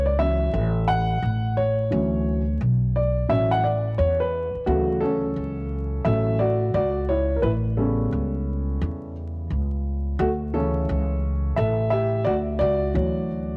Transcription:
Already playing: upright bass C#2
0.06 upright piano D5
0.19 upright piano E3 F#3 C#4 E5
0.54 upright bass A1
0.88 upright piano F#5
1.22 upright bass A1
1.57 upright piano C#5
1.90 upright bass D2, upright piano E3 F#3 C#4
2.61 upright bass B1
2.96 upright piano D5
3.29 upright bass A1, upright piano E3 F#3 C#4 E5
3.51 upright piano F#5
3.64 upright piano D5
3.98 upright bass E2, upright piano C#5
4.20 upright piano B4
4.55 muted upright bass stroke
4.66 upright bass D2, upright piano C#3 E3 F#3 A3 F#4
5.01 upright piano C#4 A4
5.36 upright bass C#2
6.05 upright bass A1, upright piano E3 F#3 C#4 A4 E5
6.39 upright piano F#4 D5
6.74 upright bass C#2, upright piano F#4 D5
7.09 upright piano E4 C#5
7.36 upright piano A#4
7.42 upright bass A1, upright piano E4 B4
7.77 upright piano C#3 G3 B3 C#4 A4
8.12 upright bass C#2
8.81 upright bass E2
9.50 upright bass C#2
10.19 upright bass D2, upright piano A3 F#4
10.53 upright piano C#3 E3 A3 C#4 A4
10.89 upright bass C#2
11.56 upright bass A1, upright piano A4 E5
11.90 upright piano G4 E5
12.25 upright bass D2, upright piano F#4 D5
12.59 upright bass C#2, upright piano F#4 D5
12.94 upright bass D2, upright piano E3 F#3 C#5

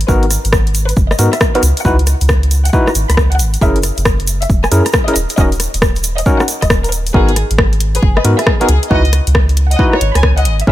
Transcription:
0.01 closed hi-hat
0.08 sub bass G#1, tine electric piano B3 D#4 F#4 A#4, violin section B4, kick, shaker
0.23 closed hi-hat
0.31 cross-stick, closed hi-hat, shaker
0.45 sub bass G#1, closed hi-hat, shaker
0.53 kick, cross-stick, shaker
0.67 closed hi-hat
0.75 closed hi-hat, shaker
0.89 violin section B4, closed hi-hat, shaker
0.97 sub bass F#1, kick, shaker
1.11 violin section D#5, cross-stick, shaker
1.19 sub bass G#2, tine electric piano B3 D#4 F#4 A#4, closed hi-hat, shaker
1.33 violin section E5, cross-stick, closed hi-hat, shaker
1.41 kick, cross-stick, shaker
1.55 tine electric piano B3 D#4 F#4 A#4, violin section B4, closed hi-hat
1.63 sub bass C#2, closed hi-hat, shaker
1.77 closed hi-hat, shaker
1.85 sub bass C#2, tine electric piano D#4 E4 F#4 B4, violin section F#5, kick, shaker
1.99 closed hi-hat
2.07 cross-stick, closed hi-hat, shaker
2.21 sub bass C#2, closed hi-hat, shaker
2.29 kick, cross-stick, shaker
2.43 closed hi-hat
2.51 closed hi-hat, shaker
2.65 violin section F#5, closed hi-hat, shaker
2.73 tine electric piano D#4 E4 F#4 B4, kick, shaker
2.87 violin section A#5, cross-stick, shaker
2.95 sub bass G#1, closed hi-hat, shaker
3.10 sub bass C#2, violin section B5, cross-stick, closed hi-hat, shaker
3.17 kick, cross-stick, shaker
3.32 violin section F#5, closed hi-hat
3.39 sub bass G#1, closed hi-hat, shaker
3.54 closed hi-hat, shaker
3.61 sub bass F#1, tine electric piano C#4 E4 G#4 A#4, violin section E5, kick, shaker
3.76 closed hi-hat
3.83 cross-stick, closed hi-hat, shaker
3.97 sub bass F#1, closed hi-hat, shaker
4.05 kick, cross-stick, shaker
4.20 closed hi-hat
4.27 closed hi-hat, shaker
4.42 violin section E5, closed hi-hat, shaker
4.50 sub bass E1, kick, shaker
4.64 violin section G#5, cross-stick, shaker
4.72 sub bass F#2, tine electric piano C#4 E4 G#4 A#4, closed hi-hat, shaker
4.86 violin section A#5, cross-stick, closed hi-hat, shaker
4.93 kick, cross-stick, shaker
5.08 tine electric piano C#4 E4 G#4 A#4, violin section D#5, closed hi-hat
5.16 sub bass D#1, closed hi-hat, shaker
5.29 closed hi-hat, shaker
5.38 sub bass D#1, tine electric piano C#4 D#4 F#4 A#4, violin section D#5, kick, shaker
5.52 closed hi-hat, shaker
5.60 cross-stick, closed hi-hat, shaker
5.74 sub bass D#1, closed hi-hat, shaker
5.82 kick, cross-stick, shaker
5.96 closed hi-hat, shaker
6.04 closed hi-hat, shaker
6.18 violin section D#5, closed hi-hat, shaker
6.26 tine electric piano C#4 D#4 F#4 A#4, kick, shaker
6.40 violin section F#5, cross-stick, shaker
6.48 closed hi-hat, shaker
6.62 sub bass D#1, violin section D#5, kick, cross-stick, closed hi-hat, shaker
6.70 kick, cross-stick, shaker
6.84 violin section A#4, closed hi-hat, shaker
6.92 closed hi-hat, shaker
7.07 closed hi-hat, shaker
7.14 sub bass G#1, tine electric piano B3 D#4 F#4 A#4, violin section G#4 B4, kick
7.29 closed hi-hat
7.36 cross-stick, closed hi-hat
7.51 sub bass G#1, closed hi-hat
7.58 kick, cross-stick
7.73 closed hi-hat
7.80 closed hi-hat
7.95 violin section G#4 B4, closed hi-hat
8.03 sub bass F#1, kick
8.17 violin section B4 D#5, cross-stick
8.25 sub bass G#2, tine electric piano B3 D#4 F#4 A#4, closed hi-hat
8.39 violin section G#4 E5, cross-stick, closed hi-hat
8.47 kick, cross-stick
8.61 tine electric piano B3 D#4 F#4 A#4, violin section G#4 B4, closed hi-hat
8.69 sub bass C#2, closed hi-hat
8.83 closed hi-hat
8.91 sub bass C#2, tine electric piano D#4 E4 F#4 B4, violin section D#5 F#5, kick
9.05 closed hi-hat
9.13 cross-stick, closed hi-hat
9.27 sub bass C#2, closed hi-hat
9.35 kick, cross-stick
9.49 closed hi-hat
9.57 closed hi-hat
9.71 violin section D#5 F#5, closed hi-hat
9.79 tine electric piano D#4 E4 F#4 B4, kick
9.93 violin section C#5 A#5, cross-stick
10.01 sub bass G#1, closed hi-hat
10.15 sub bass C#2, violin section G#5 B5, cross-stick, closed hi-hat
10.23 kick, cross-stick
10.37 violin section D#5 F#5, closed hi-hat
10.45 sub bass G#1, closed hi-hat
10.60 closed hi-hat
10.67 sub bass F#1, tine electric piano C#4 E4 G#4 A#4, violin section C#5 E5, kick

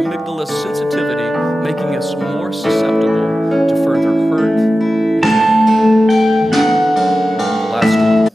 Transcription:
0.05 steel-string acoustic guitar G2
0.49 steel-string acoustic guitar D3
0.93 steel-string acoustic guitar D4
1.34 steel-string acoustic guitar E2
1.77 steel-string acoustic guitar F#2
2.21 steel-string acoustic guitar G2
2.64 steel-string acoustic guitar A2 E3 A3 C#4 E4
3.07 steel-string acoustic guitar E3
3.51 steel-string acoustic guitar C#4
3.95 steel-string acoustic guitar E4
4.38 steel-string acoustic guitar A3
4.81 steel-string acoustic guitar E4
5.23 steel-string acoustic guitar D2, upright bass D2, pedal steel guitar A5, kick, crash
5.67 steel-string acoustic guitar A3, ride
6.09 pedal steel guitar G5, ride
6.52 steel-string acoustic guitar E2, upright bass D3, pedal steel guitar F#5, snare, ride
6.96 steel-string acoustic guitar F#2, ride
7.39 steel-string acoustic guitar G2, ride
7.82 upright bass A1, steel-string acoustic guitar A2, pedal steel guitar E5, kick, ride
8.26 steel-string acoustic guitar A3, ride

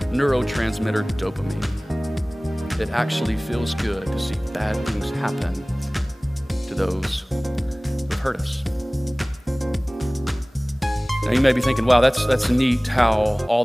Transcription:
Already playing: fingered electric bass F1, supersaw synth G#3 D#4
0.01 supersaw synth C3 D#3, tine electric piano C4 D#4 G#4 D#5, kick, shaker
0.15 shaker
0.28 fingered electric bass G#1, shaker
0.41 tine electric piano C4 D#4 G#4 D#5, shaker
0.55 fingered electric bass G#1, kick, snare, clap, shaker
0.69 tine electric piano C4 D#4 G#4 F5, shaker
0.82 fingered electric bass G#2, shaker
0.96 shaker
1.09 kick, shaker
1.22 shaker
1.36 fingered electric bass G#1, shaker
1.50 shaker
1.63 kick, snare, clap, shaker
1.77 shaker
1.90 fingered electric bass D#2, supersaw synth G3 A#3 G4, tine electric piano A#3 D#4 G4 D#5, shaker
2.04 shaker
2.17 kick, shaker
2.31 shaker
2.44 fingered electric bass D#2, shaker
2.58 shaker
2.71 fingered electric bass D#2, kick, snare, clap, shaker
2.85 shaker
2.98 fingered electric bass D#3, tine electric piano A#3 D#4 G4 D#5, shaker
3.12 tine electric piano A#3 D#4 G4 C#5, shaker
3.25 kick, shaker
3.39 shaker
3.52 fingered electric bass D#2, shaker
3.66 shaker
3.79 kick, snare, clap, shaker
3.93 shaker
4.06 fingered electric bass C#2, supersaw synth C#3 F4 C5, tine electric piano A#3 C#4 F4 C5, shaker
4.20 shaker
4.33 kick, shaker
4.47 closed hi-hat, shaker
4.60 fingered electric bass C#2, shaker
4.74 tine electric piano A#3 C#4 F4 C5, closed hi-hat, shaker
4.87 fingered electric bass C#2, kick, snare, clap, shaker
5.01 tine electric piano A#3 C#4 F4 G#4, closed hi-hat, shaker
5.15 fingered electric bass C#3, shaker
5.28 closed hi-hat, shaker
5.41 kick, shaker
5.55 closed hi-hat, shaker
5.68 fingered electric bass C#2, shaker
5.82 closed hi-hat, shaker
5.96 kick, snare, clap, shaker
6.09 closed hi-hat, shaker
6.23 fingered electric bass C#2, shaker
6.36 closed hi-hat, shaker
6.49 tine electric piano A#3 C#4 F4 C5, kick, crash, shaker
6.63 closed hi-hat, shaker
6.77 fingered electric bass C#2, open hi-hat, shaker
6.90 closed hi-hat, shaker
7.04 kick, snare, clap, shaker
7.18 closed hi-hat, shaker
7.31 fingered electric bass C#2, tine electric piano A#3 C#4 F4 C5, open hi-hat, shaker
7.44 tine electric piano A#3 C#4 F4 C5, closed hi-hat, shaker
7.58 kick, shaker
7.71 closed hi-hat, shaker
7.85 fingered electric bass C#2, clap, open hi-hat, shaker
7.99 closed hi-hat, shaker
8.12 kick, snare, clap, shaker
8.26 closed hi-hat, shaker
8.39 fingered electric bass C#2, open hi-hat, shaker
8.53 closed hi-hat, shaker
8.66 tine electric piano A#3 C#4 F4 C5, kick, shaker
8.80 closed hi-hat, shaker
8.93 fingered electric bass C#2, open hi-hat, shaker
9.07 closed hi-hat, shaker
9.20 kick, snare, clap, shaker
9.34 closed hi-hat, shaker
9.47 fingered electric bass C#2, tine electric piano A#3 C#4 F4 C5, open hi-hat, shaker
9.61 tine electric piano A#3 C#4 F4 C5, closed hi-hat, shaker
9.74 kick, shaker
9.87 tine electric piano A#3 C#4 F4 G4, closed hi-hat, shaker
10.01 fingered electric bass C#2, clap, open hi-hat, shaker
10.15 closed hi-hat, shaker
10.28 kick, snare, clap, shaker
10.42 closed hi-hat, shaker
10.55 fingered electric bass C#2, open hi-hat, shaker
10.69 closed hi-hat, shaker
10.82 tine electric piano D#4 G#4 C5, synth pluck G#5, kick, crash, shaker
10.96 fingered electric bass G#1, closed hi-hat, shaker
11.09 fingered electric bass G#1, synth pluck C6, open hi-hat, shaker
11.22 tine electric piano D#4 G#4 C5, closed hi-hat, shaker
11.36 kick, snare, clap, shaker
11.50 closed hi-hat, shaker
11.63 fingered electric bass G#1, synth pluck C#6, open hi-hat, shaker
11.77 closed hi-hat, shaker
11.90 synth pluck D#6, kick, shaker
12.03 closed hi-hat, shaker
12.17 fingered electric bass G#1, tine electric piano D#4 G#4 C5, synth pluck D#6, open hi-hat, shaker
12.31 closed hi-hat, shaker
12.44 kick, snare, clap, shaker
12.58 closed hi-hat, shaker
12.71 fingered electric bass G#1, open hi-hat, shaker
12.85 closed hi-hat, shaker
12.98 tine electric piano F4 G4 C5, kick, shaker
13.12 fingered electric bass F1, closed hi-hat, shaker
13.25 fingered electric bass F1, open hi-hat, shaker
13.39 tine electric piano F4 G4 C5, closed hi-hat, shaker

